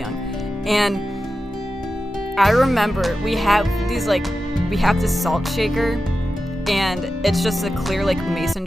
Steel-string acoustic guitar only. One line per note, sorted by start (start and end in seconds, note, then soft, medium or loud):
0.00 0.33 D4 medium
0.00 0.62 E4 soft
0.05 2.46 C3 medium
0.05 0.93 G4 medium
0.33 2.75 D4 medium
0.63 1.23 E4 medium
0.94 1.52 G4 soft
1.24 1.82 E4 soft
1.53 2.13 G4 medium
1.83 2.51 E4 medium
2.14 2.45 G4 medium
2.44 4.57 F3 medium
2.44 3.34 A#4 medium
2.75 3.64 A#3 medium
3.06 3.95 D4 medium
3.35 4.63 A#4 medium
3.65 4.25 A#3 medium
3.96 5.19 D4 soft
4.26 4.63 A#3 medium
4.57 4.85 F3 medium
4.85 7.26 F3 medium
4.85 5.75 A4 medium
5.16 6.06 C4 medium
5.46 6.35 D4 soft
5.76 7.27 A4 medium
6.06 6.66 C4 medium
6.36 6.95 D4 medium
6.66 7.57 C4 medium
6.97 7.34 D4 medium
7.26 8.53 F3 medium
7.26 8.17 G4 medium
7.57 8.46 C4 medium
8.18 8.53 G4 medium
8.47 8.53 C4 medium